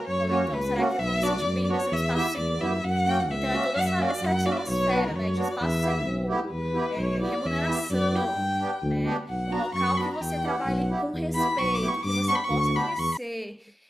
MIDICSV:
0, 0, Header, 1, 4, 480
1, 0, Start_track
1, 0, Tempo, 460829
1, 80, Time_signature, 2, 2, 24, 8
1, 13722, End_track
2, 0, Start_track
2, 0, Title_t, "Violin"
2, 0, Program_c, 0, 40
2, 77, Note_on_c, 0, 73, 97
2, 302, Note_off_c, 0, 73, 0
2, 318, Note_on_c, 0, 73, 80
2, 560, Note_on_c, 0, 71, 87
2, 575, Note_off_c, 0, 73, 0
2, 793, Note_on_c, 0, 78, 88
2, 809, Note_off_c, 0, 71, 0
2, 1032, Note_on_c, 0, 76, 107
2, 1048, Note_off_c, 0, 78, 0
2, 1281, Note_on_c, 0, 74, 105
2, 1296, Note_off_c, 0, 76, 0
2, 1700, Note_off_c, 0, 74, 0
2, 1707, Note_on_c, 0, 74, 67
2, 1776, Note_on_c, 0, 73, 93
2, 1791, Note_off_c, 0, 74, 0
2, 2012, Note_on_c, 0, 76, 107
2, 2027, Note_off_c, 0, 73, 0
2, 2245, Note_off_c, 0, 76, 0
2, 2250, Note_on_c, 0, 76, 97
2, 2468, Note_off_c, 0, 76, 0
2, 2473, Note_on_c, 0, 74, 96
2, 2717, Note_on_c, 0, 76, 90
2, 2732, Note_off_c, 0, 74, 0
2, 2959, Note_on_c, 0, 78, 112
2, 2975, Note_off_c, 0, 76, 0
2, 3193, Note_on_c, 0, 79, 113
2, 3208, Note_off_c, 0, 78, 0
2, 3334, Note_on_c, 0, 78, 88
2, 3349, Note_off_c, 0, 79, 0
2, 3447, Note_on_c, 0, 76, 100
2, 3462, Note_off_c, 0, 78, 0
2, 3912, Note_off_c, 0, 76, 0
2, 3919, Note_on_c, 0, 78, 113
2, 4029, Note_off_c, 0, 78, 0
2, 4050, Note_on_c, 0, 76, 85
2, 4186, Note_on_c, 0, 74, 100
2, 4202, Note_off_c, 0, 76, 0
2, 4420, Note_on_c, 0, 78, 105
2, 4436, Note_off_c, 0, 74, 0
2, 4648, Note_on_c, 0, 74, 82
2, 4663, Note_off_c, 0, 78, 0
2, 4704, Note_on_c, 0, 76, 76
2, 4719, Note_off_c, 0, 74, 0
2, 4761, Note_on_c, 0, 74, 91
2, 4777, Note_off_c, 0, 76, 0
2, 4878, Note_off_c, 0, 74, 0
2, 4894, Note_on_c, 0, 73, 102
2, 5132, Note_on_c, 0, 71, 90
2, 5147, Note_off_c, 0, 73, 0
2, 5242, Note_off_c, 0, 71, 0
2, 5247, Note_on_c, 0, 70, 73
2, 5376, Note_on_c, 0, 73, 84
2, 5391, Note_off_c, 0, 70, 0
2, 5749, Note_on_c, 0, 74, 73
2, 5765, Note_off_c, 0, 73, 0
2, 5857, Note_on_c, 0, 76, 93
2, 5872, Note_off_c, 0, 74, 0
2, 6323, Note_off_c, 0, 76, 0
2, 6782, Note_on_c, 0, 71, 81
2, 7275, Note_on_c, 0, 73, 84
2, 7291, Note_off_c, 0, 71, 0
2, 7512, Note_off_c, 0, 73, 0
2, 7520, Note_on_c, 0, 74, 86
2, 7773, Note_on_c, 0, 76, 97
2, 7789, Note_off_c, 0, 74, 0
2, 8240, Note_off_c, 0, 76, 0
2, 8256, Note_on_c, 0, 74, 105
2, 8494, Note_on_c, 0, 79, 92
2, 8510, Note_off_c, 0, 74, 0
2, 9201, Note_off_c, 0, 79, 0
2, 9670, Note_on_c, 0, 78, 82
2, 9915, Note_on_c, 0, 82, 90
2, 9931, Note_off_c, 0, 78, 0
2, 10147, Note_off_c, 0, 82, 0
2, 10154, Note_on_c, 0, 85, 95
2, 10386, Note_on_c, 0, 83, 85
2, 10402, Note_off_c, 0, 85, 0
2, 10549, Note_off_c, 0, 83, 0
2, 10555, Note_on_c, 0, 82, 64
2, 10638, Note_on_c, 0, 79, 85
2, 10653, Note_off_c, 0, 82, 0
2, 10885, Note_on_c, 0, 78, 92
2, 10900, Note_off_c, 0, 79, 0
2, 11358, Note_off_c, 0, 78, 0
2, 11821, Note_on_c, 0, 83, 103
2, 12067, Note_on_c, 0, 85, 107
2, 12082, Note_off_c, 0, 83, 0
2, 12237, Note_on_c, 0, 86, 96
2, 12253, Note_off_c, 0, 85, 0
2, 12376, Note_on_c, 0, 85, 90
2, 12391, Note_off_c, 0, 86, 0
2, 12545, Note_off_c, 0, 85, 0
2, 12550, Note_on_c, 0, 86, 108
2, 12776, Note_off_c, 0, 86, 0
2, 12793, Note_on_c, 0, 85, 102
2, 12869, Note_on_c, 0, 83, 97
2, 12885, Note_off_c, 0, 85, 0
2, 12957, Note_on_c, 0, 85, 100
2, 12973, Note_off_c, 0, 83, 0
2, 13289, Note_on_c, 0, 83, 98
2, 13304, Note_off_c, 0, 85, 0
2, 13531, Note_on_c, 0, 85, 113
2, 13547, Note_off_c, 0, 83, 0
2, 13686, Note_off_c, 0, 85, 0
2, 13722, End_track
3, 0, Start_track
3, 0, Title_t, "Accordion"
3, 0, Program_c, 1, 21
3, 312, Note_on_c, 1, 58, 72
3, 317, Note_on_c, 1, 66, 75
3, 318, Note_on_c, 1, 61, 55
3, 436, Note_off_c, 1, 58, 0
3, 439, Note_off_c, 1, 61, 0
3, 439, Note_off_c, 1, 66, 0
3, 802, Note_on_c, 1, 58, 60
3, 804, Note_on_c, 1, 61, 61
3, 810, Note_on_c, 1, 66, 79
3, 921, Note_off_c, 1, 58, 0
3, 922, Note_off_c, 1, 61, 0
3, 925, Note_off_c, 1, 66, 0
3, 1270, Note_on_c, 1, 59, 77
3, 1272, Note_on_c, 1, 62, 58
3, 1278, Note_on_c, 1, 66, 79
3, 1395, Note_off_c, 1, 59, 0
3, 1396, Note_off_c, 1, 62, 0
3, 1399, Note_off_c, 1, 66, 0
3, 1750, Note_on_c, 1, 59, 62
3, 1753, Note_on_c, 1, 62, 61
3, 1753, Note_on_c, 1, 66, 74
3, 1875, Note_off_c, 1, 59, 0
3, 1876, Note_off_c, 1, 62, 0
3, 1876, Note_off_c, 1, 66, 0
3, 2232, Note_on_c, 1, 59, 68
3, 2239, Note_on_c, 1, 64, 54
3, 2243, Note_on_c, 1, 67, 77
3, 2356, Note_off_c, 1, 59, 0
3, 2359, Note_off_c, 1, 64, 0
3, 2361, Note_off_c, 1, 67, 0
3, 2711, Note_on_c, 1, 59, 63
3, 2721, Note_on_c, 1, 67, 67
3, 2722, Note_on_c, 1, 64, 56
3, 2835, Note_off_c, 1, 59, 0
3, 2840, Note_off_c, 1, 64, 0
3, 2840, Note_off_c, 1, 67, 0
3, 3191, Note_on_c, 1, 58, 73
3, 3194, Note_on_c, 1, 61, 60
3, 3197, Note_on_c, 1, 66, 75
3, 3314, Note_off_c, 1, 58, 0
3, 3316, Note_off_c, 1, 61, 0
3, 3317, Note_off_c, 1, 66, 0
3, 3668, Note_on_c, 1, 58, 62
3, 3674, Note_on_c, 1, 66, 66
3, 3676, Note_on_c, 1, 61, 53
3, 3792, Note_off_c, 1, 58, 0
3, 3795, Note_off_c, 1, 66, 0
3, 3796, Note_off_c, 1, 61, 0
3, 4149, Note_on_c, 1, 58, 68
3, 4156, Note_on_c, 1, 61, 64
3, 4158, Note_on_c, 1, 66, 80
3, 4272, Note_off_c, 1, 58, 0
3, 4275, Note_off_c, 1, 61, 0
3, 4277, Note_off_c, 1, 66, 0
3, 4635, Note_on_c, 1, 58, 56
3, 4635, Note_on_c, 1, 61, 61
3, 4646, Note_on_c, 1, 66, 72
3, 4754, Note_off_c, 1, 58, 0
3, 4754, Note_off_c, 1, 61, 0
3, 4760, Note_off_c, 1, 66, 0
3, 5106, Note_on_c, 1, 59, 76
3, 5114, Note_on_c, 1, 62, 57
3, 5117, Note_on_c, 1, 66, 80
3, 5229, Note_off_c, 1, 59, 0
3, 5233, Note_off_c, 1, 62, 0
3, 5235, Note_off_c, 1, 66, 0
3, 5581, Note_on_c, 1, 59, 58
3, 5584, Note_on_c, 1, 62, 55
3, 5586, Note_on_c, 1, 66, 70
3, 5706, Note_off_c, 1, 59, 0
3, 5708, Note_off_c, 1, 62, 0
3, 5709, Note_off_c, 1, 66, 0
3, 6064, Note_on_c, 1, 59, 64
3, 6067, Note_on_c, 1, 67, 73
3, 6068, Note_on_c, 1, 64, 62
3, 6187, Note_off_c, 1, 59, 0
3, 6189, Note_off_c, 1, 64, 0
3, 6189, Note_off_c, 1, 67, 0
3, 6540, Note_on_c, 1, 64, 66
3, 6541, Note_on_c, 1, 59, 70
3, 6546, Note_on_c, 1, 67, 85
3, 6665, Note_off_c, 1, 59, 0
3, 6665, Note_off_c, 1, 64, 0
3, 6668, Note_off_c, 1, 67, 0
3, 7017, Note_on_c, 1, 64, 59
3, 7020, Note_on_c, 1, 59, 60
3, 7025, Note_on_c, 1, 67, 71
3, 7143, Note_off_c, 1, 64, 0
3, 7144, Note_off_c, 1, 59, 0
3, 7147, Note_off_c, 1, 67, 0
3, 7511, Note_on_c, 1, 59, 61
3, 7514, Note_on_c, 1, 64, 49
3, 7517, Note_on_c, 1, 67, 58
3, 7630, Note_off_c, 1, 59, 0
3, 7631, Note_off_c, 1, 64, 0
3, 7633, Note_off_c, 1, 67, 0
3, 7993, Note_on_c, 1, 59, 61
3, 7994, Note_on_c, 1, 67, 69
3, 7995, Note_on_c, 1, 64, 61
3, 8111, Note_off_c, 1, 59, 0
3, 8111, Note_off_c, 1, 67, 0
3, 8112, Note_off_c, 1, 64, 0
3, 8471, Note_on_c, 1, 59, 61
3, 8472, Note_on_c, 1, 64, 54
3, 8475, Note_on_c, 1, 67, 71
3, 8589, Note_off_c, 1, 59, 0
3, 8590, Note_off_c, 1, 64, 0
3, 8592, Note_off_c, 1, 67, 0
3, 8953, Note_on_c, 1, 59, 64
3, 8957, Note_on_c, 1, 62, 63
3, 8959, Note_on_c, 1, 67, 76
3, 9071, Note_off_c, 1, 59, 0
3, 9072, Note_off_c, 1, 62, 0
3, 9073, Note_off_c, 1, 67, 0
3, 9427, Note_on_c, 1, 59, 73
3, 9430, Note_on_c, 1, 62, 76
3, 9433, Note_on_c, 1, 67, 85
3, 9547, Note_off_c, 1, 59, 0
3, 9549, Note_off_c, 1, 62, 0
3, 9550, Note_off_c, 1, 67, 0
3, 9906, Note_on_c, 1, 59, 73
3, 9909, Note_on_c, 1, 62, 59
3, 9909, Note_on_c, 1, 66, 70
3, 10027, Note_off_c, 1, 59, 0
3, 10029, Note_off_c, 1, 62, 0
3, 10029, Note_off_c, 1, 66, 0
3, 10391, Note_on_c, 1, 59, 50
3, 10397, Note_on_c, 1, 62, 56
3, 10399, Note_on_c, 1, 66, 60
3, 10510, Note_off_c, 1, 59, 0
3, 10513, Note_off_c, 1, 62, 0
3, 10514, Note_off_c, 1, 66, 0
3, 10874, Note_on_c, 1, 59, 73
3, 10879, Note_on_c, 1, 67, 76
3, 10883, Note_on_c, 1, 64, 62
3, 10992, Note_off_c, 1, 59, 0
3, 10994, Note_off_c, 1, 67, 0
3, 10996, Note_off_c, 1, 64, 0
3, 11359, Note_on_c, 1, 59, 64
3, 11360, Note_on_c, 1, 64, 64
3, 11362, Note_on_c, 1, 67, 66
3, 11475, Note_off_c, 1, 59, 0
3, 11476, Note_off_c, 1, 64, 0
3, 11477, Note_off_c, 1, 67, 0
3, 11831, Note_on_c, 1, 59, 68
3, 11831, Note_on_c, 1, 64, 57
3, 11836, Note_on_c, 1, 67, 77
3, 11951, Note_off_c, 1, 59, 0
3, 11952, Note_off_c, 1, 64, 0
3, 11954, Note_off_c, 1, 67, 0
3, 12310, Note_on_c, 1, 59, 64
3, 12311, Note_on_c, 1, 64, 53
3, 12313, Note_on_c, 1, 67, 66
3, 12432, Note_off_c, 1, 59, 0
3, 12432, Note_off_c, 1, 64, 0
3, 12434, Note_off_c, 1, 67, 0
3, 12780, Note_on_c, 1, 59, 67
3, 12784, Note_on_c, 1, 62, 66
3, 12788, Note_on_c, 1, 67, 74
3, 12908, Note_off_c, 1, 59, 0
3, 12910, Note_off_c, 1, 62, 0
3, 12912, Note_off_c, 1, 67, 0
3, 13269, Note_on_c, 1, 59, 67
3, 13274, Note_on_c, 1, 62, 52
3, 13282, Note_on_c, 1, 67, 65
3, 13394, Note_off_c, 1, 59, 0
3, 13397, Note_off_c, 1, 62, 0
3, 13401, Note_off_c, 1, 67, 0
3, 13722, End_track
4, 0, Start_track
4, 0, Title_t, "Tuba"
4, 0, Program_c, 2, 58
4, 78, Note_on_c, 2, 42, 86
4, 545, Note_on_c, 2, 37, 98
4, 561, Note_off_c, 2, 42, 0
4, 838, Note_off_c, 2, 37, 0
4, 1026, Note_on_c, 2, 35, 98
4, 1507, Note_on_c, 2, 42, 96
4, 1523, Note_off_c, 2, 35, 0
4, 1799, Note_off_c, 2, 42, 0
4, 1992, Note_on_c, 2, 40, 97
4, 2282, Note_off_c, 2, 40, 0
4, 2475, Note_on_c, 2, 40, 87
4, 2693, Note_off_c, 2, 40, 0
4, 2717, Note_on_c, 2, 42, 78
4, 2933, Note_off_c, 2, 42, 0
4, 2953, Note_on_c, 2, 42, 95
4, 3424, Note_on_c, 2, 37, 98
4, 3440, Note_off_c, 2, 42, 0
4, 3715, Note_off_c, 2, 37, 0
4, 3916, Note_on_c, 2, 42, 88
4, 4203, Note_off_c, 2, 42, 0
4, 4393, Note_on_c, 2, 42, 96
4, 4681, Note_off_c, 2, 42, 0
4, 4874, Note_on_c, 2, 35, 99
4, 5357, Note_on_c, 2, 42, 89
4, 5373, Note_off_c, 2, 35, 0
4, 5643, Note_off_c, 2, 42, 0
4, 5836, Note_on_c, 2, 40, 102
4, 6301, Note_on_c, 2, 35, 92
4, 6317, Note_off_c, 2, 40, 0
4, 6591, Note_off_c, 2, 35, 0
4, 6779, Note_on_c, 2, 40, 81
4, 7070, Note_off_c, 2, 40, 0
4, 7259, Note_on_c, 2, 35, 99
4, 7550, Note_off_c, 2, 35, 0
4, 7753, Note_on_c, 2, 40, 85
4, 8039, Note_off_c, 2, 40, 0
4, 8231, Note_on_c, 2, 42, 100
4, 8518, Note_off_c, 2, 42, 0
4, 8707, Note_on_c, 2, 43, 74
4, 8995, Note_off_c, 2, 43, 0
4, 9189, Note_on_c, 2, 38, 114
4, 9477, Note_off_c, 2, 38, 0
4, 9680, Note_on_c, 2, 35, 85
4, 9964, Note_off_c, 2, 35, 0
4, 10148, Note_on_c, 2, 42, 89
4, 10436, Note_off_c, 2, 42, 0
4, 10628, Note_on_c, 2, 40, 83
4, 10917, Note_off_c, 2, 40, 0
4, 11096, Note_on_c, 2, 35, 111
4, 11389, Note_off_c, 2, 35, 0
4, 11591, Note_on_c, 2, 40, 85
4, 11880, Note_off_c, 2, 40, 0
4, 12067, Note_on_c, 2, 35, 90
4, 12358, Note_off_c, 2, 35, 0
4, 12540, Note_on_c, 2, 43, 89
4, 12833, Note_off_c, 2, 43, 0
4, 13021, Note_on_c, 2, 38, 116
4, 13315, Note_off_c, 2, 38, 0
4, 13508, Note_on_c, 2, 40, 92
4, 13656, Note_off_c, 2, 40, 0
4, 13722, End_track
0, 0, End_of_file